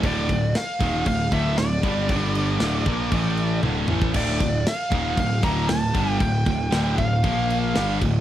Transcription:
<<
  \new Staff \with { instrumentName = "Lead electric guitar" } { \time 4/4 \key d \minor \tempo 4 = 116 d''4 f''4 f''8 e''8 d''4~ | d''2. r4 | d''4 f''4 f''8 bes''8 a''4 | g''4. f''2 r8 | }
  \new Staff \with { instrumentName = "Distorted electric guitar" } { \clef bass \time 4/4 \key d \minor <d, a, d>8 <d, a,>8 r8 <ees, bes, ees>8 <d, a,>8 <d, a, d>8 <d, a,>8 <g, d g>8 | <g, d g>4 <d, a, d>8 <bes, f bes>8 <a, e a>4 <d, a, d>8 <a, e a>8 | <d, a, d>8 <d, a,>8 r8 <ees, bes, ees>8 <d, a,>8 <d, a, d>8 <d, a,>8 <g, d g>8 | <d, a,>8 <d, a,>8 <d, a, d>8 <d, a,>8 <bes, f bes>4 <g, d g>8 <d, a,>8 | }
  \new Staff \with { instrumentName = "Distorted electric guitar" } { \clef bass \time 4/4 \key d \minor <d, a, d>8 <d, a,>8 r8 <ees, bes, ees>8 <d, a,>8 <d, a, d>8 <d, a,>8 <g, d g>8 | <g, d g>4 <d, a, d>8 <bes, f bes>8 <a, e a>4 <d, a, d>8 <a, e a>8 | <d, a, d>8 <d, a,>8 r8 <ees, bes, ees>8 <d, a,>8 <d, a, d>8 <d, a,>8 <g, d g>8 | <d, a,>8 <d, a,>8 <d, a, d>8 <d, a,>8 <bes, f bes>4 <g, d g>8 <d, a,>8 | }
  \new Staff \with { instrumentName = "Distorted electric guitar" } { \clef bass \time 4/4 \key d \minor <d, a, d>8 <d, a,>8 r8 <ees, bes, ees>8 <d, a,>8 <d, a, d>8 <d, a,>8 <g, d g>8 | <g, d g>4 <d, a, d>8 <bes, f bes>8 <a, e a>4 <d, a, d>8 <a, e a>8 | <d, a, d>8 <d, a,>8 r8 <ees, bes, ees>8 <d, a,>8 <d, a, d>8 <d, a,>8 <g, d g>8 | <d, a,>8 <d, a,>8 <d, a, d>8 <d, a,>8 <bes, f bes>4 <g, d g>8 <d, a,>8 | }
  \new Staff \with { instrumentName = "Picked electric bass" } { \clef bass \time 4/4 \key d \minor d,,8 d,,8 r8 ees,,8 d,,8 d,,8 d,,8 g,,8 | g,,4 d,,8 bes,,8 a,,4 d,,8 a,,8 | d,,8 d,,8 r8 ees,,8 d,,8 d,,8 d,,8 g,,8 | d,,8 d,,8 d,,8 d,,8 bes,,4 g,,8 d,,8 | }
  \new DrumStaff \with { instrumentName = "Drums" } \drummode { \time 4/4 <cymc bd>8 <cymc bd>8 <cymc sn>8 <cymc bd>8 <cymc bd>8 <cymc bd>8 <cymc sn>8 <cymc bd>8 | <cymc bd>8 cymc8 <cymc sn>8 <cymc bd>8 <cymc bd>8 cymc8 tommh8 toml16 bd16 | <cymc bd>8 <cymc bd>8 <cymc sn>8 <cymc bd>8 <cymc bd>8 <cymc bd>8 <cymc sn>8 <cymc bd>8 | <cymc bd>8 <cymc bd>8 <cymc sn>8 <cymc bd>8 <cymc bd>8 cymc8 <cymc sn>8 <cymc bd>8 | }
>>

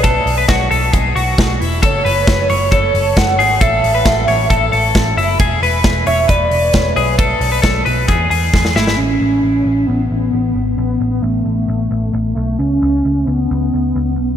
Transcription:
<<
  \new Staff \with { instrumentName = "Clean electric guitar" } { \time 4/4 \key a \major \tempo 4 = 134 a'8. b'16 fis'8 a'8 gis'8 fis'4 e'8 | a'8 b'4 cis''8 a'4. gis'8 | a'8. b'16 a'8 cis''8 a'8 a'4 e'8 | gis'8 b'4 cis''8 b'4. gis'8 |
a'8. b'16 a'8 b'8 gis'8 gis'4 e'8 | r1 | r1 | r1 | }
  \new Staff \with { instrumentName = "Soft synth lead" } { \time 4/4 \key a \major b'8 r2. r8 | cis''2 cis''4 fis''4 | e''2. r4 | r4. e''8 d''4 cis''8 b'8~ |
b'8 r2. a16 a16 | cis'2 b2 | b8. b16 a2~ a8 a16 a16 | cis'4. b2~ b8 | }
  \new Staff \with { instrumentName = "Picked electric bass" } { \clef bass \time 4/4 \key a \major b,,8 b,,8 b,,8 b,,8 b,,8 b,,8 b,,8 e,,8 | fis,,8 fis,,8 fis,,8 fis,,8 fis,,8 fis,,8 fis,,8 gis,,8 | a,,8 a,,8 a,,8 a,,8 a,,8 a,,8 a,,8 fis,,8 | e,,8 e,,8 e,,8 e,,8 e,,8 e,,8 e,,8 b,,8~ |
b,,8 b,,8 b,,8 b,,8 e,8 e,8 e,8 gis,,8 | a,,8 a,,8 a,,8 a,,8 a,,8 a,,8 a,,8 gis,,8 | a,,8 a,,8 a,,8 a,,8 a,,8 a,,8 a,,8 b,,8 | cis,8 cis,8 cis,8 cis,8 cis,8 cis,8 cis,8 b,,8 | }
  \new DrumStaff \with { instrumentName = "Drums" } \drummode { \time 4/4 <hhp bd cymr>8 hho8 <hhp bd cymr sn>8 hho8 <hhp bd cymr>8 hho8 <hhp bd cymr sn>8 hho8 | <hhp bd cymr>8 hho8 <hhp bd cymr sn>8 hho8 <hhp bd cymr>8 hho8 <hhp bd cymr sn>8 hho8 | <hhp bd cymr>8 hho8 <hhp bd cymr sn>8 hho8 <hhp bd cymr>8 hho8 <hhp bd cymr sn>8 hho8 | <hhp bd cymr>8 hho8 <hhp bd cymr sn>8 hho8 <hhp bd cymr>8 hho8 <hhp bd cymr sn>8 hho8 |
<hhp bd cymr>8 hho8 <hhp bd cymr sn>8 hho8 <hhp bd cymr>8 hho8 <bd sn>16 sn16 sn16 sn16 | r4 r4 r4 r4 | r4 r4 r4 r4 | r4 r4 r4 r4 | }
>>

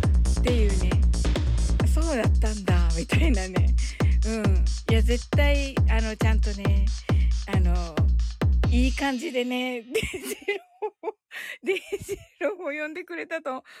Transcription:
<<
  \new Staff \with { instrumentName = "Analog synth bass" } { \clef bass \time 4/4 \key bes \minor \tempo 4 = 136 r16 bes,,16 c,16 bes,,16 r16 bes,,16 bes,,16 bes,,16 r16 bes,,16 bes,,16 bes,,16 r16 bes,16 bes,,16 bes,,16 | r1 | r1 | r1 |
r1 | r1 | r1 | }
  \new DrumStaff \with { instrumentName = "Drums" } \drummode { \time 4/4 <hh bd>16 hh16 hho16 hh16 <hh bd sn>16 hh16 hho16 hh16 <hh bd>16 hh16 hho16 <hh sn>16 <hh bd sn>16 hh16 hho16 hh16 | <hh bd>16 hh16 hho16 hh16 <hh bd>16 hh16 hho16 hh16 <hh bd>16 hh16 hho16 hh16 <hh bd>16 hh16 hho16 hh16 | <hh bd>16 hh16 hho16 hh16 <hh bd>16 hh16 hho16 hh16 <hh bd>16 hh16 hho16 hh16 <hh bd>16 hh16 hho16 hh16 | <hh bd>16 hh16 hho16 hh16 <hh bd>16 hh16 hho16 hh16 <hh bd>16 hh16 hho16 hh16 <hh bd>16 hh16 hho16 hh16 |
<hh bd>16 hh16 hho16 hh16 <hh bd>16 hh16 hho16 hh16 <hh bd>16 hh16 hho16 hh16 <hh bd>16 hh16 <cymc bd>8 | r4 r4 r4 r4 | r4 r4 r4 r4 | }
>>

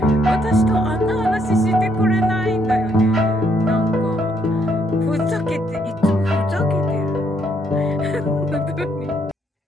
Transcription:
\new Staff \with { instrumentName = "Felt piano" } { \time 4/4 \key g \major \tempo 4 = 79 << { \tuplet 3/2 { r8 fis''4 } r2. | \tuplet 3/2 { r8 e''4 } r2. | \tuplet 3/2 { r8 e''4 } r2. | } \\ { \tuplet 3/2 { d,4 a,8 fis''8 a'8 fis''8 a,8 fis''8 a,8 fis''8 a'8 fis''8 } | \tuplet 3/2 { a,4 e8 e''8 b'8 e''8 e8 e''8 e8 e''8 b'8 e''8 } | \tuplet 3/2 { g,4 d8 e''8 b'8 e''8 d8 e''8 d8 e''8 b'8 e''8 } | } >> }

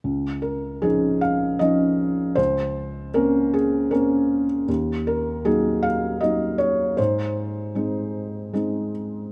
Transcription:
<<
  \new Staff \with { instrumentName = "Felt piano" } { \time 3/4 \key des \major \tempo 4 = 78 r8 bes'8 aes'8 f''8 ees''4 | c''4 bes'8 aes'8 bes'8. r16 | r8 bes'8 aes'8 f''8 ees''8 des''8 | c''2~ c''8 r8 | }
  \new Staff \with { instrumentName = "Felt piano" } { \time 3/4 \key des \major des,4 <f des' ees'>4 <f des' ees'>4 | des,4 <bes c' des'>4 <bes c' des'>4 | ees,4 <ges bes ees'>4 <ges bes ees'>4 | aes,4 <aes c' ees'>4 <aes c' ees'>4 | }
>>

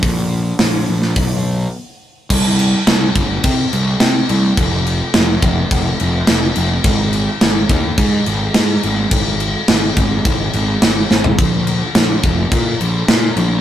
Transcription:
<<
  \new Staff \with { instrumentName = "Picked electric bass" } { \clef bass \time 4/4 \key c \minor \tempo 4 = 106 bes,,4 bes,,8 bes,,8 b,,4 r4 | c,4 c,8 g,,8 c8 c,8 c8 c,8 | f,,4 f,,8 f,,8 f,,8 f,,8 f,,8 f,,8 | aes,,4 aes,,8 ees,8 aes,8 aes,,8 aes,8 aes,,8 |
aes,,4 aes,,8 aes,,8 aes,,8 aes,,8 aes,,8 aes,,8 | bes,,4 bes,,8 f,,8 bes,8 bes,,8 bes,8 bes,,8 | }
  \new DrumStaff \with { instrumentName = "Drums" } \drummode { \time 4/4 <hho bd>4 <hho sn>8. sn16 <hho bd>4 r4 | <cymc bd>8 cymc8 <cymc sn>8 <cymc bd>8 <cymc bd>8 cymc8 <cymc sn>8 cymc8 | <cymc bd>8 cymc8 <cymc sn>8 <cymc bd>8 <cymc bd>8 cymc8 <cymc sn>8 cymc8 | <cymc bd>8 cymc8 <cymc sn>8 <cymc bd>8 <cymc bd>8 cymc8 <cymc sn>8 cymc8 |
<cymc bd>8 cymc8 <cymc sn>8 <cymc bd>8 <cymc bd>8 cymc8 <cymc sn>8 sn16 tomfh16 | <cymc bd>8 cymc8 <cymc sn>8 <cymc bd>8 <cymc bd>8 cymc8 <cymc sn>8 cymc8 | }
>>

